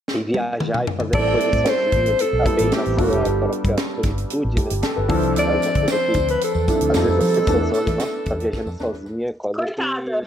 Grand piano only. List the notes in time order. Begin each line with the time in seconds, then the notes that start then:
1.13 G3 A3 C4 E4 A4
2.45 G3 B3 C4 E4 A4
2.97 G3 B3 D4 F4 A4
4.56 G4
4.82 A4
4.96 B4
5.08 F3 C4 D4 E4 A4
6.68 F3 C4 D4 E4 A4
6.95 G3 C4 D#4 F4 A4
7.47 A3 B3 D4 E4 A4
8.79 A3 B3 D4 E4 B4
9.05 G#3 C4 D4 E4 B4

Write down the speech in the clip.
E viajar e fazer coisas sozinhos e estar bem na sua própria solitude, né? É alguma coisa que às vezes as pessoas olham, nossa, tá viajando sozinha, quase coitada.